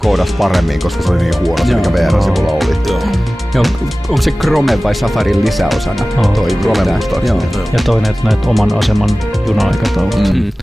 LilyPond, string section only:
\new Staff \with { instrumentName = "String section" } { \clef bass \time 4/4 \key bes \mixolydian \tempo 4 = 116 << { f'1~ | f'1~ | f'1~ | f'1~ |
f'1 | } \\ { <d f bes>1~ | <d f bes>1 | <ees aes c'>1~ | <ees aes c'>1 |
<d f bes>1 | } >> }